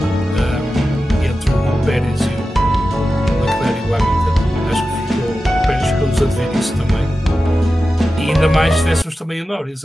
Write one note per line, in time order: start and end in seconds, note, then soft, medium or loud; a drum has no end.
0.00 0.30 F#2 medium
0.00 1.49 D#3 medium
0.00 0.02 A3 medium
0.00 1.33 A3 medium
0.00 0.03 C#4 medium
0.00 1.33 C#4 medium
0.00 1.49 G#4 loud
0.00 1.34 A4 loud
0.00 1.44 C#5 medium
0.00 0.36 D#5 medium
0.00 1.44 F#5 medium
0.00 1.44 G#5 medium
0.00 1.44 D#6 medium
0.00 muted clean electric guitar stroke soft
0.00 closed hi-hat medium
0.21 muted clean electric guitar stroke soft
0.21 muted conga soft
0.38 0.54 D#2 medium
0.38 0.51 A3 medium
0.38 0.52 C#4 medium
0.38 0.52 D#4 medium
0.38 0.52 G#4 medium
0.38 kick medium
0.38 closed hi-hat medium
0.38 high conga medium
0.57 0.69 A3 soft
0.57 0.69 C#4 medium
0.57 0.69 D#4 medium
0.57 0.69 A4 medium
0.74 1.03 C#2 medium
0.74 0.91 A3 medium
0.74 0.91 C#4 medium
0.74 0.92 D#4 medium
0.74 0.92 G#4 medium
0.74 snare loud
0.74 closed hi-hat medium
0.74 high conga medium
0.95 muted clean electric guitar stroke soft
0.95 muted conga soft
1.10 1.26 E1 medium
1.10 1.24 A3 medium
1.10 1.24 C#4 medium
1.10 1.24 D#4 medium
1.10 1.25 G#4 medium
1.10 kick medium
1.10 open hi-hat medium
1.10 high conga medium
1.31 muted clean electric guitar stroke soft
1.45 2.35 F#1 loud
1.45 1.76 A2 loud
1.45 2.77 E3 medium
1.45 1.76 F#3 medium
1.45 1.54 G#3 medium
1.45 2.78 C#4 medium
1.45 1.76 C#4 loud
1.45 2.78 F#4 medium
1.45 7.22 C#5 medium
1.45 7.22 F#5 medium
1.45 7.22 A5 medium
1.45 4.34 E6 medium
1.45 muted clean electric guitar stroke soft
1.45 kick loud
1.45 closed hi-hat medium
1.45 low conga medium
1.53 2.81 A3 medium
1.67 1.82 F#3 medium
1.67 1.83 C#4 medium
1.67 1.83 E4 medium
1.67 1.83 A4 medium
1.83 2.13 B2 medium
1.83 2.13 G#3 medium
1.83 2.13 B3 medium
1.83 muted clean electric guitar stroke soft
1.83 snare soft
1.83 closed hi-hat medium
1.83 high conga medium
2.02 muted clean electric guitar stroke soft
2.02 high conga soft
2.18 2.48 A2 medium
2.18 2.48 F#3 medium
2.18 2.49 C#4 medium
2.18 muted clean electric guitar stroke soft
2.18 snare loud
2.18 closed hi-hat medium
2.18 muted conga soft
2.38 muted clean electric guitar stroke soft
2.38 muted conga soft
2.38 high conga medium
2.55 2.71 F#1 medium
2.55 2.85 C#3 medium
2.55 2.72 F#3 medium
2.55 2.85 A3 medium
2.55 2.73 C#4 medium
2.55 2.85 E4 medium
2.55 2.73 E4 medium
2.55 2.73 A4 medium
2.55 3.51 B5 loud
2.55 kick medium
2.55 closed hi-hat medium
2.55 low conga medium
2.74 2.88 F#2 medium
2.74 muted clean electric guitar stroke soft
2.74 kick medium
2.74 snare soft
2.90 3.20 F#1 medium
2.90 3.97 A2 loud
2.90 4.22 E3 medium
2.90 3.97 F#3 medium
2.90 4.22 A3 medium
2.90 3.97 C#4 loud
2.90 4.23 C#4 medium
2.90 4.23 A4 medium
2.90 muted clean electric guitar stroke soft
2.90 closed hi-hat medium
3.10 muted clean electric guitar stroke soft
3.10 muted conga soft
3.27 3.43 F#1 medium
3.27 3.41 F#3 medium
3.27 3.41 C#4 medium
3.27 3.41 E4 medium
3.27 3.42 B4 medium
3.27 kick loud
3.27 closed hi-hat medium
3.27 high conga medium
3.47 3.59 F#3 medium
3.47 3.59 C#4 medium
3.47 3.59 E4 medium
3.47 3.59 A4 medium
3.47 3.97 A5 loud
3.63 snare loud
3.63 closed hi-hat medium
3.63 muted conga soft
3.63 high conga medium
3.83 3.97 G#1 medium
3.83 muted clean electric guitar stroke soft
3.99 4.37 E1 medium
3.99 4.17 F#3 medium
3.99 4.17 C#4 medium
3.99 4.17 E4 medium
3.99 4.17 A4 medium
3.99 4.69 B5 medium
3.99 kick loud
3.99 closed hi-hat medium
3.99 high conga medium
4.20 muted clean electric guitar stroke soft
4.34 5.61 F#1 medium
4.34 5.66 E3 medium
4.34 5.67 A3 medium
4.34 5.67 C#4 medium
4.34 4.44 F4 medium
4.34 9.02 D#6 medium
4.34 muted clean electric guitar stroke soft
4.34 kick loud
4.34 closed hi-hat medium
4.34 muted conga soft
4.34 low conga medium
4.44 5.71 F#4 medium
4.56 4.71 F#3 medium
4.56 4.71 C#4 medium
4.56 4.70 E4 medium
4.56 4.70 A4 medium
4.72 5.41 A5 loud
4.72 muted clean electric guitar stroke soft
4.72 closed hi-hat medium
4.72 high conga medium
4.92 muted clean electric guitar stroke soft
4.92 high conga soft
5.07 muted clean electric guitar stroke soft
5.07 snare loud
5.07 closed hi-hat medium
5.28 muted clean electric guitar stroke soft
5.28 high conga medium
5.45 5.62 F#3 medium
5.45 5.62 C#4 medium
5.45 5.62 E4 medium
5.45 5.62 A4 medium
5.45 5.83 F#5 medium
5.45 kick loud
5.45 closed hi-hat medium
5.45 low conga medium
5.64 muted clean electric guitar stroke soft
5.64 kick medium
5.80 6.10 F#1 medium
5.80 7.11 E3 medium
5.80 7.12 A3 medium
5.80 7.12 C#4 medium
5.80 7.13 F#4 medium
5.80 6.87 E5 medium
5.80 muted clean electric guitar stroke soft
5.80 closed hi-hat medium
5.80 muted conga soft
6.00 muted clean electric guitar stroke soft
6.00 muted conga soft
6.17 6.33 F#2 medium
6.17 6.30 F#3 medium
6.17 6.30 C#4 medium
6.17 6.31 E4 medium
6.17 6.31 A4 medium
6.17 kick loud
6.17 closed hi-hat medium
6.17 high conga medium
6.36 6.49 F#3 medium
6.36 6.48 C#4 medium
6.36 6.48 E4 medium
6.36 6.48 B4 medium
6.53 6.70 F#3 medium
6.53 6.70 C#4 medium
6.53 6.71 E4 medium
6.53 6.71 A4 medium
6.53 snare loud
6.53 closed hi-hat medium
6.53 muted conga soft
6.53 high conga medium
6.74 6.86 F#1 medium
6.74 muted clean electric guitar stroke soft
6.89 7.18 F#1 medium
6.89 7.03 F#3 medium
6.89 7.03 C#4 medium
6.89 7.03 E4 medium
6.89 7.04 A4 medium
6.89 kick medium
6.89 closed hi-hat medium
6.89 high conga medium
7.10 muted clean electric guitar stroke medium
7.24 8.14 E1 loud
7.24 7.55 C#3 loud
7.24 8.56 E3 medium
7.24 7.55 A3 medium
7.24 8.57 B3 medium
7.24 7.55 C#4 loud
7.24 8.57 D#4 medium
7.24 8.58 G#4 medium
7.24 9.02 B4 medium
7.24 9.02 G#5 medium
7.24 muted clean electric guitar stroke soft
7.24 kick loud
7.24 closed hi-hat medium
7.24 muted conga soft
7.24 low conga medium
7.45 7.61 E3 medium
7.45 7.60 B3 medium
7.45 7.60 D#4 medium
7.45 7.60 G#4 medium
7.45 muted conga soft
7.62 7.91 G#2 medium
7.62 7.92 E3 medium
7.62 7.92 B3 medium
7.62 muted clean electric guitar stroke soft
7.62 snare soft
7.62 closed hi-hat medium
7.62 high conga medium
7.82 muted clean electric guitar stroke soft
7.82 high conga soft
7.98 8.28 C#3 medium
7.98 8.28 A3 medium
7.98 8.28 C#4 medium
7.98 muted clean electric guitar stroke soft
7.98 snare loud
7.98 closed hi-hat medium
7.98 muted conga soft
8.18 muted clean electric guitar stroke soft
8.18 muted conga soft
8.18 high conga medium
8.29 8.35 C5 medium
8.35 8.50 E1 medium
8.35 8.64 B2 medium
8.35 8.51 E3 medium
8.35 8.64 G#3 medium
8.35 8.51 B3 medium
8.35 8.64 D#4 medium
8.35 8.52 D#4 medium
8.35 8.52 G#4 medium
8.35 8.66 C#5 medium
8.35 kick medium
8.35 closed hi-hat medium
8.35 low conga medium
8.54 8.73 E2 medium
8.54 muted clean electric guitar stroke soft
8.54 kick loud
8.54 snare soft
8.65 8.71 D5 medium
8.70 8.99 E1 loud
8.70 9.02 G#2 loud
8.70 9.02 D#3 medium
8.70 9.02 E3 medium
8.70 9.02 E3 loud
8.70 9.02 B3 medium
8.70 9.02 C#4 loud
8.70 9.02 G#4 medium
8.70 8.79 D#5 loud
8.70 muted clean electric guitar stroke soft
8.70 closed hi-hat medium
8.90 muted clean electric guitar stroke soft
8.90 muted conga soft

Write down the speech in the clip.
um, entre o Pérez e o, o Leclerc e o Hamilton, Acho que ficou, o Pérez ficou-nos a dever isso também. E ainda mais se tivéssemos também o Norris.